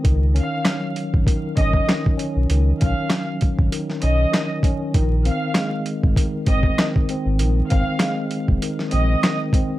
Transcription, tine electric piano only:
X:1
M:4/4
L:1/8
Q:"Swing 16ths" 1/4=98
K:Bbm
V:1 name="Tine electric piano" clef=bass
E, D G,2 E, D E, D | E, D G,2 E, D E, D | E, C A,2 E, C E, C | E, C A,2 E, C E, C |]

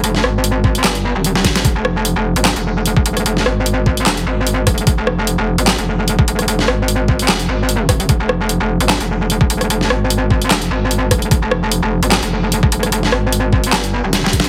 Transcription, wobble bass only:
X:1
M:4/4
L:1/16
Q:"Swing 16ths" 1/4=149
K:Fm
V:1 name="Wobble bass" clef=bass
F,,,2 A,,,6 G,,,3 E,,,2 E,,,2 A,,, | F,,, F,,,4 F,,,2 A,,,2 F,,,4 F,,, F,,,2 | F,,,2 A,,,6 F,,,2 A,,,4 F,,,2 | F,,, F,,,4 F,,,2 A,,,2 F,,,4 F,,, F,,,2 |
F,,,2 A,,,6 F,,,2 A,,,4 E,,,2 | F,,, F,,,4 F,,,2 A,,,2 F,,,4 F,,, F,,,2 | F,,,2 A,,,6 F,,,2 A,,,4 F,,,2 | F,,, F,,,4 F,,,2 A,,,2 F,,,4 F,,, F,,,2 |
F,,,2 A,,,6 G,,,3 E,,,2 E,,,2 A,,, |]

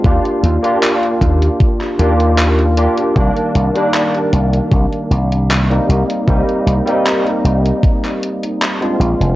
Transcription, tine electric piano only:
X:1
M:4/4
L:1/16
Q:1/4=77
K:Fdor
V:1 name="Tine electric piano"
[B,DFG]3 [B,DFG]6- [B,DFG] [B,DFG]4 [B,DFG]2 | [E,G,B,D]3 [E,G,B,D]8- [E,G,B,D]2 [G,B,CE]3 | [G,B,CE]3 [G,B,CE]8- [G,B,CE]2 [A,CDF]3 |]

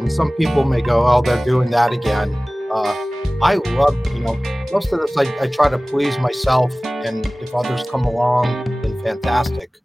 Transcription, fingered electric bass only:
X:1
M:4/4
L:1/16
Q:"Swing 16ths" 1/4=75
K:Gm
V:1 name="Fingered electric bass" clef=bass
D,, z D,, C,, D,,3 z3 C,,2 z4 | G,,, z A,,, B,,, C,,3 z8 z | z16 |]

